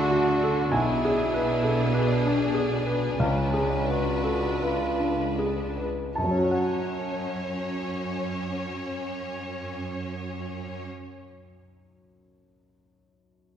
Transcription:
Already playing: D2 D3 D4 F#4 G#4 A4 A5
0.11 F#4
0.43 A4
0.72 B1 B2 D4 E4 G#4 G#5
1.05 G#4
1.34 B4
1.63 A4
1.94 D4 B4
2.26 D4
2.54 G#4
2.87 B4
3.19 C#2 C#4 D4 B4 F5
3.54 G#4
3.89 F#4 B4
4.24 A4
4.60 F4 B4
4.99 D4
5.39 G#4
5.78 B4
6.15 F#2 C#4 C#5 A5
6.24 F#3
6.31 C#4
6.38 F#4
6.45 C#5
6.51 F#5

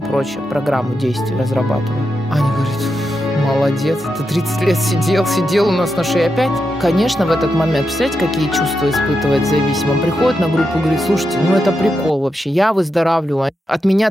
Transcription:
Already playing: G#1 G#2 G#3 D4 E4 G#4 A4 B4 E5 G#5 A5 B5
0.34 G#3 D4 E4 F#4
0.74 A1 A2 C#4 G#4
1.13 G#3 A3 C#4 E4 A4 A5
1.18 A4
1.55 G#3 B3 C#4 E4 F#4 B4 B5
1.95 G#3 C#4 E4
2.38 E2 C#4 E4 G#4 C#5 A5 C#6
2.79 G#3 C#4 E4 G#4
3.21 G#3 C#4 E4 A4
3.61 G#3 C#4 E4 G#4
4.04 A1 A2 D#4 F#4 D#5 D#6
4.44 F#3 C#4 F#4
4.85 F#3 C#4 F#4
5.24 F#3 C#4 F#4 C#5 A#5 C#6
5.64 A#1 A#2 G4
6.07 G3 C#4 E4 F#4
6.45 B1 G3 C#4 E4 G4 C#5 A#5 C#6
6.87 G3 C#4 E4
7.28 C#2 E4 G#4 E5 C#6 E6
7.70 G#3 C#4 E4 G#4
8.12 G#3 C#4 E4 F#4
8.52 G#3 C#4 E4 F#4 F#5 F#6
8.93 G#2 E4 G#4 G#5 E6 G#6
9.34 G#3 C#4 D#4 E4
9.77 E2 G#3 C#4 E4
10.16 G#3 C#4 E4 E5 E6
10.55 D#2 C4 F4 F#4 F5 F6
10.96 F#3 C4 D#4 G#4
11.38 F#3 C4 D#4
11.79 F#3 C4 D#4

